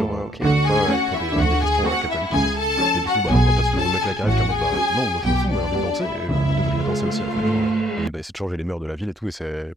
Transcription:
Already playing: A3 F4
0.41 D2 D3 F#4 F#5
0.66 G#4 G#5
0.89 A3 C#4 F#4 F#5
1.14 E4 E5
1.38 D2 D3 F#4 F#5
1.61 G#4 G#5
1.85 A3 C4 F#4 F#5
2.09 E4 E5
2.33 C#2 C#3 G#4 G#5
2.58 A4 A5
2.80 F3 C#4
3.06 F#4 F#5
3.29 B1 B2 G#4 G#5
3.76 F3 C#4 A4 A5
4.03 G#4 G#5
4.26 A1 A2 F#4 F#5
4.51 G#4 G#5
4.75 F#3 C#4
5.24 B1 B2 G4 G5
5.50 D4 D5
5.75 G3 B3
6.00 E4 E5
6.29 C#2 C#3 E4 E5
6.82 G#3 F4 F5
7.08 A3
7.36 G#1 G#2
7.89 G#3

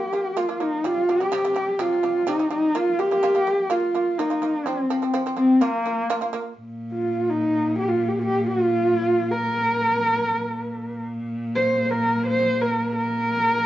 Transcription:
Already playing: G4
0.13 A#3 F4
0.37 A#3 F4
0.49 A#3 F4
0.60 A#3 D#4 F4
0.84 C3 G3 F4
1.09 C3 G3 G4
1.20 C3 G3
1.32 C3 G3
1.45 C3 G3
1.56 C3 G3
1.79 C3 G3 F4
2.03 C3 G3
2.27 C3 G3 D#4
2.39 C3 G3
2.50 C3 G3 D#4
2.75 A#3 F4
2.99 A#3 F4 G4
3.11 A#3 F4
3.23 A#3 F4
3.35 A#3 F4
3.47 A#3 F4
3.70 A#3 F4
3.94 A#3 F4
4.18 A#3 D#4 F4
4.30 A#3 F4
4.42 A#3 F4
4.66 F3 C4
4.90 F3 C4
5.02 F3 C4
5.14 F3 C4
5.26 F3 C4
5.37 F3 C4
5.61 A#3 F4
5.86 A#3 F4
6.10 A#3 F4
6.21 A#3 F4
6.33 A#3 F4
6.58 A#2
6.92 F4
7.29 D#4
7.78 G4
7.88 F4
8.08 G4
8.19 F4
8.24 G4
8.47 F4
9.31 A#4
10.37 A#2
11.55 C5
11.85 C5
11.91 A#4
12.26 C5
12.61 A#4
12.96 A#4

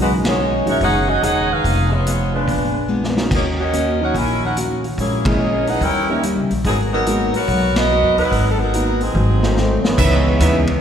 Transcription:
Already playing: B1 F#3 G#3 C#4 D#4
0.00 B2 D#3 G#3 C#4 D#4 F#4 B4
0.25 G#3 F#4 C#5, snare, ride
0.29 D#4
0.39 B2 D#3 G#3 C#4
0.66 A#1 F#3 G#3 C#4 D#4 F#4, open hi-hat
0.70 A#4 E5
0.81 F#1 B2 D#3 G#3 C#4 D#4 G#4 C#5 F#5, kick, open hi-hat
1.08 C#4 F#4 G#4 D#5
1.22 E1 B2 D#3 G#3 C#4 D#4 G#4 C#5 F#5, closed hi-hat
1.51 D#4 G#4 B4 F5
1.64 F1 F3 B3 D#4 G#4, kick, open hi-hat
1.91 B3 F4 G#4 C#5
2.06 F3 B3 D#4 G#4, closed hi-hat
2.34 G#3 D4 F4 B4
2.47 A#1 A#2 G#3 B3 D4, kick, open hi-hat
2.88 A#2 G#3 B3 D4
3.04 snare
3.16 F#3 A#3 C#4 D#4, snare
3.31 D#2 D#3 A#3 C#4 F#4, kick, crash
3.35 A#3 D#4 C#5
3.60 C#4 F#4 A#4 D#5
3.73 D#3 A#3 C#4 F#4, closed hi-hat
4.00 F#3 A#3 C#4 D#4 A#4 C#5 F#5
4.14 A#1 D#3 A#3 C#4 E4 F#4 A#4 C#5 G#5, kick, open hi-hat
4.45 D#4 A#4 C#5 F#5
4.57 D#3 A#3 C#4 F#4, closed hi-hat
4.84 open hi-hat
4.98 A#1 A#2 G#3 A#3 C#4 E4 G#4 C#5, kick, open hi-hat
5.25 G#3 A#3 C#4 E4 G#4 A#4 D#5, kick, ride
5.40 A#2 G#3 C#4 E4
5.67 D#4 G#4 B4 F#5, open hi-hat
5.81 D#2 D#3 G3 C#4 E4 A#4 C#5 G5, kick, open hi-hat
6.09 G3 A#3 C#4 D#4 G4 A#4 E5
6.23 D#3 G3 C#4 E4, closed hi-hat
6.36 C#2
6.50 A#1, open hi-hat
6.65 G#1 F#3 G#3 B3 D#4 F#4 G#4 A#4, kick, open hi-hat
6.93 F#3 B3 D#4 A#4
7.06 F#3 G#3 A#3 B3 D#4 F#4 A#4, closed hi-hat
7.33 A1 B3 F#4 A#4 C#5, open hi-hat
7.48 B1 G#3 B3 F#4 A#4, kick, open hi-hat
7.75 B3 F#4 A#4 D#5, snare, ride
7.91 G#3 B3 F#4 A#4
8.02 F#2
8.17 D#2 F#3 D#4 A#4 B4, open hi-hat
8.31 G#1 G#3 B3 F#4 A#4, kick, open hi-hat
8.50 A4
8.58 F#3 B3 D#4 A#4
8.74 F#3 G#3 A#3 B3 D#4 F#4 A#4, closed hi-hat
9.00 F#3 C4 D#4 G#4, open hi-hat
9.14 G#1 G#2 F#3 A3 C4, high tom
9.43 F#3 A3 C4 D#4, snare
9.57 G#2 D#3 F#3 A3 C4, snare
9.84 E3 G#3 B3 C#4, muted upright bass stroke, snare
9.97 C#2 C#3 E3 G#3 B3 C#4 D#4 B4 C#5 E5, kick, crash
10.01 D#4
10.39 D#2 C#3 E3 G#3 B3 C#4 D#4 B4 C#5 E5, kick, hi-hat pedal, ride
10.67 ride

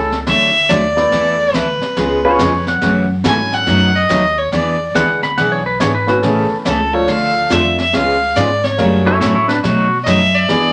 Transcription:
Already playing: C#2 A4
0.12 snare
0.27 D2 D3 F#3 A3 D4 F#4 E5, brush sweep, snare
0.69 D#2 D3 F#3 A3 D4 F#4 D5, snare, hi-hat pedal
0.96 A3 B3 E4 A4 D5, snare
1.11 E2 E3 B3 E4 A4, brush sweep, snare
1.54 D2 E3 B3 E4 A4 B4, snare, hi-hat pedal
1.81 muted upright bass stroke, snare
1.96 C#2 C#3 G#3 B3 F4 G#4, brush sweep, snare
2.24 B3 C#4 F4 G#4 B4 C#5
2.39 F2 C#3 G#3 B3 F4 G#4, snare, hi-hat pedal
2.67 F#5, snare
2.81 F#2 C#3 E3 A3 C#4 F#4, brush sweep, snare
3.24 G#2 C#3 E3 F#3 A3 C#4 E4 F#4 A4 G#5, snare, hi-hat pedal
3.52 F#5, snare
3.66 F#2 B2 F#3 A3 D#4 F#4, brush sweep, snare
3.95 D#5
4.09 D#2 B2 F#3 A3 D#4 F#4, snare, hi-hat pedal
4.38 C#5
4.52 E2 E3 B3 D4 G#4 D5, brush sweep, snare
4.95 D2 E3 G#3 B3 D4 E4 G#4 F#5, snare, hi-hat pedal
5.23 B5, snare
5.38 B1 E3 B3 D4 G#4 F#5, brush sweep, snare
5.52 C#5
5.66 B4
5.80 G#1 E3 B3 D4 G#4 C#5, snare, hi-hat pedal
5.95 B4
6.07 A3 B3 C#4 E4 F#4 B4, snare
6.23 A1 C#3 E3 A3 C#4 G#4 A4, brush sweep, snare
6.51 muted upright bass stroke
6.65 C#2 C#3 E3 A3 C#4 G#4 A4, snare, hi-hat pedal
6.93 F3 A3 D4 F4 A4 C#5
7.08 D2 D3 A3 D4 F4 A4 F5, brush sweep, snare
7.50 F2 D3 F3 A3 D4 F4 A4 E5, snare, hi-hat pedal
7.78 E5, snare
7.93 C#2 C#3 G#3 B3 F4 G#4 F5, brush sweep, snare
8.36 G#2 C#3 G#3 B3 F4 G#4 D5, snare, hi-hat pedal
8.64 C#5, snare
8.78 F#2 C#3 F#3 G3 A3 A#3 C#4 D4 F#4 G4 A#4, brush sweep, snare
9.06 F#3 A3 C#4 E4 F#4 A4 C#5
9.21 A2 C#3 F#3 A3 C#4 E4 F#4 C#5, snare, hi-hat pedal
9.35 E4 C#5
9.48 D4 B4, snare
9.63 B2 F#3 A3 D#4 F#4, brush sweep, snare
10.03 F#2 B2 F#3 A3 D#5 E5, snare, hi-hat pedal
10.08 D#4 F#4
10.34 D5
10.49 E2 E3 G#3 B3 D4 E4 G#4, brush sweep, snare

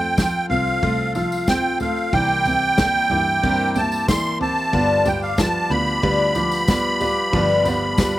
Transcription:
Already playing: F2 F3 A3 C4 F4 A4 G5
0.01 tambourine
0.17 F3 C4 F4 A4, kick, snare, floor tom, tambourine
0.50 C2 C4 F4 A4 F5, floor tom
0.67 tambourine
0.83 C2 F3 A3 C4 F4 A4, kick, floor tom
1.15 F3 C4 F4 A4 F5, floor tom, tambourine
1.32 tambourine
1.47 F3 C4 F4 A4 G5, kick, snare, floor tom, tambourine
1.80 A3 C4 F4 A4 F5, floor tom, tambourine
1.97 tambourine
2.13 C2 C3 E3 G3 A#3 E4 G4 G5, kick, floor tom
2.45 A#3 C4 E4 G4, floor tom, tambourine
2.63 tambourine
2.78 G3 A#3 E4 G4, kick, snare, floor tom, tambourine
3.10 G2 E3 A#3 E4 G4, floor tom
3.27 tambourine
3.43 G2 C3 G3 A#3 C4 E4 G4, kick, floor tom
3.75 A#3 E4 G4 A5, floor tom, tambourine
3.92 tambourine
4.08 E3 G3 A#3 E4 G4 C6, kick, snare, floor tom, tambourine
4.40 A#3 C4 E4 G4 A5, floor tom
4.57 tambourine
4.73 G1 G2 D3 F3 G3 B3 D4 F4 G4 B4 D5, kick, floor tom
5.05 F3 G3 B3 D4 F4 G4 B4 D5 G5, floor tom, tambourine
5.22 F5, tambourine
5.38 F3 G3 B3 D4 F4 G4 B4 D5 A5, kick, snare, floor tom, tambourine
5.70 D2 F3 G3 B3 D4 F4 G4 B4 D5 B5, floor tom
5.87 tambourine
6.02 D2 G2 D3 F3 G3 B3 D4 F4 G4 B4 D5, kick, floor tom
6.35 F3 G3 B3 D4 F4 G4 B4 D5, floor tom, tambourine
6.51 tambourine
6.68 F3 G3 B3 D4 F4 G4 B4 D5, kick, snare, floor tom, tambourine
7.00 F3 G3 B3 D4 F4 G4 B4 D5, floor tom, tambourine
7.17 tambourine
7.32 G1 G2 D3 F3 G3 B3 D4 F4 G4 B4 D5, kick, floor tom, tambourine
7.49 tambourine
7.65 F3 G3 B3 D4 F4 G4 B4 D5, floor tom, tambourine
7.98 F3 G3 B3 D4 F4 G4 B4 D5, kick, snare, floor tom, tambourine
8.15 tambourine

